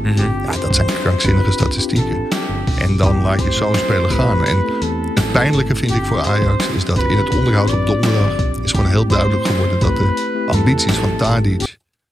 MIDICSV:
0, 0, Header, 1, 5, 480
1, 0, Start_track
1, 0, Key_signature, 0, "minor"
1, 0, Tempo, 714286
1, 116, Time_signature, 4, 2, 24, 8
1, 7834, End_track
2, 0, Start_track
2, 0, Title_t, "Flugelhorn"
2, 0, Program_c, 0, 56
2, 123, Note_on_c, 0, 67, 88
2, 362, Note_on_c, 0, 72, 100
2, 372, Note_off_c, 0, 67, 0
2, 843, Note_on_c, 0, 71, 93
2, 853, Note_off_c, 0, 72, 0
2, 1138, Note_off_c, 0, 71, 0
2, 1323, Note_on_c, 0, 69, 85
2, 1563, Note_on_c, 0, 67, 90
2, 1574, Note_off_c, 0, 69, 0
2, 1920, Note_off_c, 0, 67, 0
2, 2048, Note_on_c, 0, 67, 89
2, 2288, Note_on_c, 0, 72, 104
2, 2298, Note_off_c, 0, 67, 0
2, 2766, Note_on_c, 0, 71, 101
2, 2776, Note_off_c, 0, 72, 0
2, 3243, Note_on_c, 0, 69, 86
2, 3253, Note_off_c, 0, 71, 0
2, 3479, Note_off_c, 0, 69, 0
2, 3484, Note_on_c, 0, 69, 94
2, 3815, Note_off_c, 0, 69, 0
2, 3965, Note_on_c, 0, 67, 99
2, 4205, Note_on_c, 0, 72, 97
2, 4215, Note_off_c, 0, 67, 0
2, 4499, Note_off_c, 0, 72, 0
2, 4683, Note_on_c, 0, 71, 112
2, 5163, Note_on_c, 0, 74, 102
2, 5173, Note_off_c, 0, 71, 0
2, 5399, Note_off_c, 0, 74, 0
2, 5404, Note_on_c, 0, 74, 100
2, 5735, Note_off_c, 0, 74, 0
2, 5880, Note_on_c, 0, 67, 96
2, 5987, Note_off_c, 0, 67, 0
2, 6121, Note_on_c, 0, 72, 105
2, 6602, Note_on_c, 0, 71, 105
2, 6613, Note_off_c, 0, 72, 0
2, 7086, Note_on_c, 0, 69, 88
2, 7096, Note_off_c, 0, 71, 0
2, 7321, Note_off_c, 0, 69, 0
2, 7324, Note_on_c, 0, 69, 95
2, 7655, Note_off_c, 0, 69, 0
2, 7801, Note_on_c, 0, 67, 91
2, 7834, Note_off_c, 0, 67, 0
2, 7834, End_track
3, 0, Start_track
3, 0, Title_t, "Tine electric piano"
3, 0, Program_c, 1, 4
3, 0, Control_c, 1, 64, 127
3, 0, Note_on_c, 1, 57, 75
3, 0, Note_on_c, 1, 60, 70
3, 0, Note_on_c, 1, 64, 69
3, 0, Note_on_c, 1, 66, 65
3, 0, Note_on_c, 1, 67, 86
3, 113, Note_off_c, 1, 60, 0
3, 113, Note_on_c, 1, 60, 71
3, 117, Note_on_c, 1, 62, 63
3, 119, Note_on_c, 1, 65, 65
3, 121, Note_off_c, 1, 67, 0
3, 121, Note_on_c, 1, 67, 77
3, 124, Control_c, 1, 64, 0
3, 125, Note_off_c, 1, 57, 0
3, 128, Note_off_c, 1, 64, 0
3, 128, Note_off_c, 1, 66, 0
3, 252, Control_c, 1, 64, 127
3, 630, Note_off_c, 1, 60, 0
3, 632, Note_off_c, 1, 62, 0
3, 633, Note_off_c, 1, 65, 0
3, 635, Note_off_c, 1, 67, 0
3, 835, Note_on_c, 1, 60, 66
3, 836, Note_on_c, 1, 62, 66
3, 838, Note_on_c, 1, 65, 67
3, 841, Note_on_c, 1, 67, 76
3, 1093, Note_off_c, 1, 60, 0
3, 1094, Note_off_c, 1, 62, 0
3, 1095, Note_off_c, 1, 65, 0
3, 1096, Note_off_c, 1, 67, 0
3, 1190, Note_on_c, 1, 60, 72
3, 1194, Note_on_c, 1, 62, 65
3, 1195, Note_on_c, 1, 65, 69
3, 1200, Note_on_c, 1, 67, 81
3, 1795, Note_off_c, 1, 60, 0
3, 1797, Note_off_c, 1, 62, 0
3, 1797, Note_off_c, 1, 65, 0
3, 1800, Note_off_c, 1, 67, 0
3, 2031, Note_on_c, 1, 57, 73
3, 2036, Note_on_c, 1, 60, 64
3, 2037, Note_on_c, 1, 64, 67
3, 2041, Note_on_c, 1, 65, 62
3, 2043, Control_c, 1, 64, 0
3, 2082, Note_off_c, 1, 65, 0
3, 2085, Note_on_c, 1, 67, 79
3, 2178, Control_c, 1, 64, 127
3, 2549, Note_off_c, 1, 57, 0
3, 2552, Note_off_c, 1, 60, 0
3, 2552, Note_off_c, 1, 64, 0
3, 2576, Note_off_c, 1, 67, 0
3, 2753, Note_on_c, 1, 57, 66
3, 2756, Note_on_c, 1, 60, 60
3, 2758, Note_on_c, 1, 64, 67
3, 2761, Note_on_c, 1, 67, 75
3, 3012, Note_off_c, 1, 57, 0
3, 3014, Note_off_c, 1, 60, 0
3, 3015, Note_off_c, 1, 64, 0
3, 3016, Note_off_c, 1, 67, 0
3, 3111, Note_on_c, 1, 57, 75
3, 3114, Note_on_c, 1, 59, 53
3, 3116, Note_on_c, 1, 64, 67
3, 3119, Note_on_c, 1, 69, 79
3, 3158, Note_on_c, 1, 60, 71
3, 3159, Note_off_c, 1, 59, 0
3, 3715, Note_off_c, 1, 57, 0
3, 3718, Note_off_c, 1, 64, 0
3, 3719, Note_off_c, 1, 69, 0
3, 3739, Note_off_c, 1, 60, 0
3, 3957, Note_on_c, 1, 60, 69
3, 3958, Note_on_c, 1, 62, 68
3, 3962, Note_on_c, 1, 65, 66
3, 3964, Control_c, 1, 64, 0
3, 3964, Note_on_c, 1, 67, 81
3, 4070, Control_c, 1, 64, 127
3, 4472, Note_off_c, 1, 60, 0
3, 4473, Note_off_c, 1, 62, 0
3, 4475, Note_off_c, 1, 65, 0
3, 4476, Note_off_c, 1, 67, 0
3, 4675, Note_on_c, 1, 60, 68
3, 4677, Note_on_c, 1, 62, 66
3, 4678, Note_on_c, 1, 65, 63
3, 4681, Note_on_c, 1, 67, 75
3, 4933, Note_off_c, 1, 60, 0
3, 4934, Note_off_c, 1, 62, 0
3, 4935, Note_off_c, 1, 65, 0
3, 4936, Note_off_c, 1, 67, 0
3, 5031, Note_on_c, 1, 60, 75
3, 5035, Note_on_c, 1, 62, 67
3, 5037, Note_on_c, 1, 65, 68
3, 5039, Note_on_c, 1, 67, 79
3, 5635, Note_off_c, 1, 60, 0
3, 5637, Note_off_c, 1, 62, 0
3, 5638, Note_off_c, 1, 65, 0
3, 5639, Note_off_c, 1, 67, 0
3, 5871, Note_on_c, 1, 57, 73
3, 5874, Note_on_c, 1, 60, 65
3, 5875, Note_on_c, 1, 64, 67
3, 5880, Note_on_c, 1, 67, 80
3, 5883, Control_c, 1, 64, 0
3, 6007, Control_c, 1, 64, 127
3, 6389, Note_off_c, 1, 57, 0
3, 6391, Note_off_c, 1, 60, 0
3, 6391, Note_off_c, 1, 64, 0
3, 6394, Note_off_c, 1, 67, 0
3, 6595, Note_on_c, 1, 57, 72
3, 6597, Note_on_c, 1, 60, 67
3, 6600, Note_on_c, 1, 64, 66
3, 6603, Note_on_c, 1, 67, 76
3, 6853, Note_off_c, 1, 57, 0
3, 6854, Note_off_c, 1, 60, 0
3, 6856, Note_off_c, 1, 64, 0
3, 6857, Note_off_c, 1, 67, 0
3, 6952, Note_on_c, 1, 57, 73
3, 6956, Note_on_c, 1, 60, 65
3, 6959, Note_on_c, 1, 64, 71
3, 6961, Note_on_c, 1, 67, 77
3, 7556, Note_off_c, 1, 57, 0
3, 7558, Note_off_c, 1, 60, 0
3, 7559, Note_off_c, 1, 64, 0
3, 7560, Note_off_c, 1, 67, 0
3, 7788, Note_on_c, 1, 60, 71
3, 7791, Note_on_c, 1, 62, 67
3, 7794, Note_on_c, 1, 65, 67
3, 7798, Note_on_c, 1, 67, 83
3, 7805, Control_c, 1, 64, 0
3, 7834, Note_off_c, 1, 60, 0
3, 7834, Note_off_c, 1, 62, 0
3, 7834, Note_off_c, 1, 65, 0
3, 7834, Note_off_c, 1, 67, 0
3, 7834, End_track
4, 0, Start_track
4, 0, Title_t, "Fingered electric bass"
4, 0, Program_c, 2, 33
4, 116, Note_on_c, 2, 31, 100
4, 296, Note_off_c, 2, 31, 0
4, 474, Note_on_c, 2, 43, 95
4, 565, Note_off_c, 2, 43, 0
4, 837, Note_on_c, 2, 31, 86
4, 1016, Note_off_c, 2, 31, 0
4, 1314, Note_on_c, 2, 33, 89
4, 1495, Note_off_c, 2, 33, 0
4, 1674, Note_on_c, 2, 31, 74
4, 1764, Note_off_c, 2, 31, 0
4, 1797, Note_on_c, 2, 35, 79
4, 1886, Note_off_c, 2, 35, 0
4, 1913, Note_on_c, 2, 34, 83
4, 2004, Note_off_c, 2, 34, 0
4, 2035, Note_on_c, 2, 33, 98
4, 2215, Note_off_c, 2, 33, 0
4, 2396, Note_on_c, 2, 45, 87
4, 2486, Note_off_c, 2, 45, 0
4, 2758, Note_on_c, 2, 33, 86
4, 2937, Note_off_c, 2, 33, 0
4, 3237, Note_on_c, 2, 40, 98
4, 3417, Note_off_c, 2, 40, 0
4, 3479, Note_on_c, 2, 33, 80
4, 3658, Note_off_c, 2, 33, 0
4, 3718, Note_on_c, 2, 32, 86
4, 3897, Note_off_c, 2, 32, 0
4, 3958, Note_on_c, 2, 31, 101
4, 4137, Note_off_c, 2, 31, 0
4, 4315, Note_on_c, 2, 43, 93
4, 4405, Note_off_c, 2, 43, 0
4, 4677, Note_on_c, 2, 31, 86
4, 4857, Note_off_c, 2, 31, 0
4, 5156, Note_on_c, 2, 33, 89
4, 5336, Note_off_c, 2, 33, 0
4, 5516, Note_on_c, 2, 31, 80
4, 5606, Note_off_c, 2, 31, 0
4, 5637, Note_on_c, 2, 35, 82
4, 5726, Note_off_c, 2, 35, 0
4, 5757, Note_on_c, 2, 34, 81
4, 5846, Note_off_c, 2, 34, 0
4, 5877, Note_on_c, 2, 33, 96
4, 6056, Note_off_c, 2, 33, 0
4, 6235, Note_on_c, 2, 45, 94
4, 6325, Note_off_c, 2, 45, 0
4, 6596, Note_on_c, 2, 33, 94
4, 6776, Note_off_c, 2, 33, 0
4, 7076, Note_on_c, 2, 40, 88
4, 7256, Note_off_c, 2, 40, 0
4, 7317, Note_on_c, 2, 33, 87
4, 7497, Note_off_c, 2, 33, 0
4, 7557, Note_on_c, 2, 32, 86
4, 7736, Note_off_c, 2, 32, 0
4, 7796, Note_on_c, 2, 31, 94
4, 7834, Note_off_c, 2, 31, 0
4, 7834, End_track
5, 0, Start_track
5, 0, Title_t, "Drums"
5, 116, Note_on_c, 9, 42, 79
5, 183, Note_off_c, 9, 42, 0
5, 355, Note_on_c, 9, 42, 74
5, 422, Note_off_c, 9, 42, 0
5, 475, Note_on_c, 9, 36, 82
5, 542, Note_off_c, 9, 36, 0
5, 591, Note_on_c, 9, 54, 77
5, 596, Note_on_c, 9, 38, 108
5, 598, Note_on_c, 9, 42, 93
5, 658, Note_off_c, 9, 54, 0
5, 663, Note_off_c, 9, 38, 0
5, 665, Note_off_c, 9, 42, 0
5, 836, Note_on_c, 9, 36, 90
5, 836, Note_on_c, 9, 42, 87
5, 903, Note_off_c, 9, 36, 0
5, 903, Note_off_c, 9, 42, 0
5, 1076, Note_on_c, 9, 42, 95
5, 1077, Note_on_c, 9, 36, 79
5, 1143, Note_off_c, 9, 42, 0
5, 1144, Note_off_c, 9, 36, 0
5, 1317, Note_on_c, 9, 42, 72
5, 1384, Note_off_c, 9, 42, 0
5, 1556, Note_on_c, 9, 42, 90
5, 1557, Note_on_c, 9, 38, 108
5, 1557, Note_on_c, 9, 54, 94
5, 1623, Note_off_c, 9, 42, 0
5, 1624, Note_off_c, 9, 38, 0
5, 1624, Note_off_c, 9, 54, 0
5, 1797, Note_on_c, 9, 36, 84
5, 1797, Note_on_c, 9, 46, 64
5, 1864, Note_off_c, 9, 36, 0
5, 1864, Note_off_c, 9, 46, 0
5, 2036, Note_on_c, 9, 36, 109
5, 2037, Note_on_c, 9, 42, 78
5, 2103, Note_off_c, 9, 36, 0
5, 2105, Note_off_c, 9, 42, 0
5, 2276, Note_on_c, 9, 36, 88
5, 2276, Note_on_c, 9, 42, 75
5, 2343, Note_off_c, 9, 36, 0
5, 2343, Note_off_c, 9, 42, 0
5, 2513, Note_on_c, 9, 54, 79
5, 2515, Note_on_c, 9, 38, 104
5, 2517, Note_on_c, 9, 42, 96
5, 2581, Note_off_c, 9, 54, 0
5, 2582, Note_off_c, 9, 38, 0
5, 2585, Note_off_c, 9, 42, 0
5, 2758, Note_on_c, 9, 36, 85
5, 2759, Note_on_c, 9, 42, 78
5, 2825, Note_off_c, 9, 36, 0
5, 2826, Note_off_c, 9, 42, 0
5, 2998, Note_on_c, 9, 42, 90
5, 3066, Note_off_c, 9, 42, 0
5, 3237, Note_on_c, 9, 42, 70
5, 3304, Note_off_c, 9, 42, 0
5, 3476, Note_on_c, 9, 42, 91
5, 3476, Note_on_c, 9, 54, 96
5, 3478, Note_on_c, 9, 38, 108
5, 3543, Note_off_c, 9, 54, 0
5, 3544, Note_off_c, 9, 42, 0
5, 3545, Note_off_c, 9, 38, 0
5, 3717, Note_on_c, 9, 42, 65
5, 3784, Note_off_c, 9, 42, 0
5, 3954, Note_on_c, 9, 42, 80
5, 4022, Note_off_c, 9, 42, 0
5, 4194, Note_on_c, 9, 42, 78
5, 4262, Note_off_c, 9, 42, 0
5, 4315, Note_on_c, 9, 36, 79
5, 4382, Note_off_c, 9, 36, 0
5, 4434, Note_on_c, 9, 38, 104
5, 4435, Note_on_c, 9, 54, 84
5, 4436, Note_on_c, 9, 42, 90
5, 4501, Note_off_c, 9, 38, 0
5, 4502, Note_off_c, 9, 54, 0
5, 4503, Note_off_c, 9, 42, 0
5, 4677, Note_on_c, 9, 36, 93
5, 4677, Note_on_c, 9, 42, 84
5, 4744, Note_off_c, 9, 36, 0
5, 4744, Note_off_c, 9, 42, 0
5, 4918, Note_on_c, 9, 36, 77
5, 4918, Note_on_c, 9, 42, 88
5, 4985, Note_off_c, 9, 36, 0
5, 4985, Note_off_c, 9, 42, 0
5, 5158, Note_on_c, 9, 42, 72
5, 5225, Note_off_c, 9, 42, 0
5, 5397, Note_on_c, 9, 42, 95
5, 5397, Note_on_c, 9, 54, 91
5, 5398, Note_on_c, 9, 38, 116
5, 5464, Note_off_c, 9, 42, 0
5, 5464, Note_off_c, 9, 54, 0
5, 5465, Note_off_c, 9, 38, 0
5, 5638, Note_on_c, 9, 36, 85
5, 5638, Note_on_c, 9, 42, 68
5, 5705, Note_off_c, 9, 36, 0
5, 5705, Note_off_c, 9, 42, 0
5, 5877, Note_on_c, 9, 36, 114
5, 5877, Note_on_c, 9, 42, 79
5, 5944, Note_off_c, 9, 36, 0
5, 5944, Note_off_c, 9, 42, 0
5, 6115, Note_on_c, 9, 36, 86
5, 6115, Note_on_c, 9, 42, 74
5, 6182, Note_off_c, 9, 42, 0
5, 6183, Note_off_c, 9, 36, 0
5, 6353, Note_on_c, 9, 38, 106
5, 6355, Note_on_c, 9, 42, 98
5, 6356, Note_on_c, 9, 54, 83
5, 6420, Note_off_c, 9, 38, 0
5, 6422, Note_off_c, 9, 42, 0
5, 6423, Note_off_c, 9, 54, 0
5, 6594, Note_on_c, 9, 42, 81
5, 6596, Note_on_c, 9, 36, 89
5, 6661, Note_off_c, 9, 42, 0
5, 6663, Note_off_c, 9, 36, 0
5, 6836, Note_on_c, 9, 42, 94
5, 6903, Note_off_c, 9, 42, 0
5, 7076, Note_on_c, 9, 42, 72
5, 7143, Note_off_c, 9, 42, 0
5, 7315, Note_on_c, 9, 42, 91
5, 7317, Note_on_c, 9, 38, 116
5, 7317, Note_on_c, 9, 54, 90
5, 7383, Note_off_c, 9, 42, 0
5, 7384, Note_off_c, 9, 38, 0
5, 7384, Note_off_c, 9, 54, 0
5, 7555, Note_on_c, 9, 42, 68
5, 7622, Note_off_c, 9, 42, 0
5, 7796, Note_on_c, 9, 42, 80
5, 7834, Note_off_c, 9, 42, 0
5, 7834, End_track
0, 0, End_of_file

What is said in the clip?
Mm Ja, dat zijn krankzinnige statistieken. En dan laat je zo'n speler gaan. En het pijnlijke vind ik voor Ajax is dat in het onderhoud op donderdag is gewoon heel duidelijk geworden dat de ambities van Tadic,